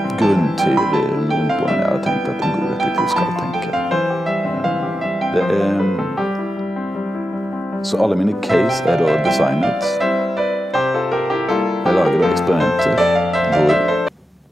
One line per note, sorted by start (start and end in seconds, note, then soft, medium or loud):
0.00 0.21 E3 medium
0.00 0.16 G3 medium
0.00 0.41 E4 soft
0.00 0.98 E5 medium
0.00 0.22 G5 medium
0.04 0.34 C4 medium
0.22 0.94 E3 medium
0.22 0.59 A5 medium
0.41 0.70 E4 medium
0.59 0.89 G3 medium
0.59 0.77 G5 medium
0.77 0.96 C4 medium
0.77 0.96 B5 medium
0.93 1.29 A3 medium
0.93 1.32 A5 medium
1.12 1.43 E4 medium
1.30 1.62 A3 soft
1.30 1.50 G5 medium
1.49 1.69 C4 medium
1.49 1.69 F5 medium
1.68 2.41 G3 medium
1.68 2.06 E5 medium
1.86 2.17 E4 medium
2.06 2.37 B3 medium
2.06 2.44 G5 medium
2.24 2.55 E4 medium
2.42 3.15 G3 medium
2.42 2.80 A5 medium
2.62 2.92 B3 medium
2.80 3.10 E4 medium
2.80 2.99 G5 medium
2.98 3.17 B3 medium
2.98 3.09 B5 medium
3.11 3.18 B5 medium
3.16 3.88 F3 medium
3.16 3.53 A5 medium
3.35 3.65 F4 medium
3.54 3.84 A3 soft
3.54 3.72 G5 medium
3.73 3.91 C4 medium
3.73 3.91 F5 medium
3.91 4.63 E3 medium
3.91 4.28 C5 medium
4.10 4.39 G4 soft
4.26 4.57 G3 soft
4.26 4.64 E5 medium
4.45 4.76 C4 soft
4.64 5.38 E3 medium
4.64 5.02 F5 medium
4.83 5.13 G4 soft
5.01 5.33 G3 soft
5.01 5.21 E5 medium
5.21 5.41 C4 soft
5.21 5.40 G5 medium
5.40 6.16 F3 medium
5.40 5.79 C5 medium
5.60 5.91 F4 soft
5.79 6.11 A3 soft
5.79 5.99 B4 medium
5.99 6.18 C4 soft
5.99 6.18 A4 medium
6.17 6.55 G3 medium
6.17 8.11 G4 medium
6.38 6.69 E4 soft
6.57 6.88 G3 soft
6.76 7.07 C4 soft
6.95 7.31 G3 medium
7.14 7.46 E4 soft
7.33 7.65 G3 soft
7.53 7.73 C4 soft
7.72 8.11 G3 medium
7.93 8.23 D4 soft
8.12 8.42 G3 soft
8.32 8.50 B3 soft
8.49 9.23 C3 medium
8.49 8.68 C5 medium
8.49 8.68 E5 loud
8.69 8.87 E5 medium
8.69 8.88 G5 medium
8.87 9.06 D5 medium
8.87 9.06 F5 medium
9.07 9.25 C5 medium
9.07 9.25 E5 medium
9.25 9.96 G3 medium
9.25 9.96 C4 medium
9.25 9.97 E4 medium
9.25 9.61 E5 medium
9.25 9.63 G5 loud
9.63 9.80 D5 medium
9.63 9.81 F5 medium
9.82 9.99 B4 medium
9.82 10.00 D5 medium
10.00 10.71 G3 soft
10.00 10.71 C4 medium
10.00 10.71 E4 medium
10.00 10.35 C5 medium
10.00 10.37 E5 medium
10.37 10.72 B4 medium
10.37 10.74 D5 medium
10.74 11.46 C3 medium
10.74 10.92 G4 medium
10.74 10.92 C5 loud
10.94 11.11 F4 medium
10.94 11.12 A4 medium
11.11 11.28 G4 medium
11.11 11.30 A#4 medium
11.30 11.48 E4 medium
11.30 11.48 G4 medium
11.49 12.18 G3 medium
11.49 12.19 A#3 medium
11.49 11.85 E4 medium
11.49 11.84 F4 medium
11.49 11.85 A4 medium
11.86 12.03 E4 medium
11.86 12.04 G4 medium
12.05 12.22 G4 medium
12.05 12.23 A#4 medium
12.22 12.94 F2 medium
12.22 12.93 F3 medium
12.22 12.93 A3 medium
12.22 12.93 C4 medium
12.22 12.57 F4 medium
12.22 12.59 A4 loud
12.60 12.77 A4 medium
12.60 12.78 C5 medium
12.79 12.96 C5 medium
12.79 12.97 E5 loud
12.98 13.69 F2 medium
12.98 13.14 A4 medium
12.98 13.15 D5 loud
13.15 13.33 D5 medium
13.15 13.33 F5 medium
13.33 13.51 C5 medium
13.33 13.52 E5 loud
13.52 13.70 D5 medium
13.52 13.70 F5 medium
13.69 14.09 F3 medium
13.69 14.09 A3 medium
13.69 14.09 D4 medium
13.69 13.87 C5 medium
13.69 13.88 E5 loud
13.88 14.06 A4 medium
13.88 14.07 C5 medium